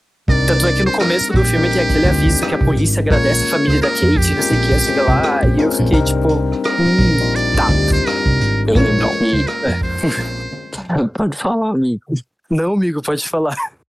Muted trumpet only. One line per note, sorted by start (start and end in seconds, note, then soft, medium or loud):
0.30 0.82 D5 loud
0.86 0.99 C5 medium
1.00 1.27 A#4 medium
1.30 1.38 F#4 soft
1.37 2.77 G4 medium
3.12 3.69 C#5 loud
3.68 3.81 C5 medium
3.82 4.19 A#4 medium
4.17 5.58 G4 medium
6.65 7.37 A#4 medium
7.36 7.92 D5 medium
7.92 8.07 C5 medium
8.06 8.62 A#4 medium
8.77 9.35 C#5 medium
9.34 9.49 C5 medium
9.47 9.82 A#4 medium
9.84 11.20 C5 medium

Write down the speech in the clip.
Tanto é que no começo do filme tem aquele aviso que a polícia agradece a família da Kate, não sei o que, não sei o que lá. E eu fiquei tipo, hum, tá. Eu então, lembro que. É. pode falar, amigo. Não, amigo, pode falar.